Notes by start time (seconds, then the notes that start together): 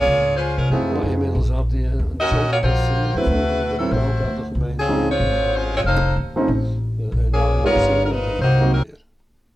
Already playing: A#3 F4 G#4 C#5
0.06 C#2
0.36 G#3 C#4 F4 B4 C5
0.57 C3 G#3 C#4 F4 A#4
0.70 F2 F3 A3 B3 C4 D#4 E4 F#4 G#4 A4
0.91 G#3 B3 D#4 F4 G#4
1.03 F2
1.35 A#1
1.99 D#2
2.20 C#4 F#4 A#4 D#5
2.31 A#2
2.52 A#3 F4 F#4 C#5
2.63 A#1 A#3 F4 F#4 C5
3.14 D#2 F#3 A3 B3 C4 E4 F#4 B4
3.26 D2
3.79 F#3 A3 B3 C4 E4 A4
3.91 A1 A3 E4 F#4 C5
4.23 D2
4.55 C#2
4.78 F3 C4 C#4 G#4
4.88 F3 G#3 C4 C#4 D#4
5.11 G#3 F4 C5 C#5
5.20 G#1
5.56 G#3 C#4 F4 C5
5.76 G#3 C4 F4 C#5
5.84 F1 D#4 A4 C5 F5
6.16 D#2
6.36 F3 A3 C4 C#4 D#4
6.48 A1
7.12 A#1
7.33 F3 A#3 C#4 G#4
7.64 G3 B3 D#4 F4 A#4 C#5, muted upright bass stroke
7.75 G1
8.05 A#4
8.11 F3 D#4 A#4 B4
8.39 C2 A#3 D#4 F#4 C5
8.60 F#3 A#3 C4 D#4 F#4
8.74 F#3 C4 D#4 A#4